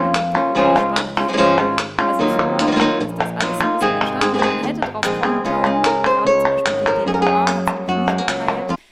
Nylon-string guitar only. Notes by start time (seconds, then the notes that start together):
Already playing: A#2 A#3 C#4 F4
0.15 muted nylon-string guitar stroke
0.35 A#3 C#4 F4
0.55 C#3 F3 G#3 C#4 F4
0.76 G#3 C#4 F4
0.97 muted nylon-string guitar stroke
1.17 G#3 C#4 F4
1.28 F3 G#3 C#4 F4
1.33 F3 G#3 C#4 F4
1.37 C#3 F3 G#3 C#4 F4
1.58 G#3 C#4 F4
1.79 muted nylon-string guitar stroke
1.98 G#3 C#4 F4
2.19 D#3 F#3 A#3 D#4 F4
2.60 A#3 D#4 F4
2.67 F#3 A#3 D#4 F4
2.71 F#3 A#3 D#4 F4
2.76 F#3 A#3 D#4 F4
2.80 D#3 F#3 A#3 D#4 F4
3.00 muted nylon-string guitar stroke
3.40 F#3 A#3 D#4 F4
3.60 A#3 D#4 F4
3.80 C3 D#3 G#3 C4 G#4
4.21 G#3 C4 G#4
4.34 D#3 G#3 C4 G#4
4.38 D#3 G#3 C4 G#4
4.43 C3 D#3 G#3 C4 G#4
4.63 muted nylon-string guitar stroke
5.03 D#3 G#3 C4 G#4
5.23 G#3 C4 G#4
5.45 C#3 G#3 C#4 F4
5.65 G#3 G#4
5.86 A#4
6.06 C5
6.26 C#5
6.66 D#3
6.87 F3 A#4
7.07 F#2 G#4
7.14 A#4
7.22 G#4
7.27 F#3
7.48 A#3
7.89 F#4
8.08 G#3
8.18 A#3
8.29 F#3
8.50 A#3
8.69 F2 F4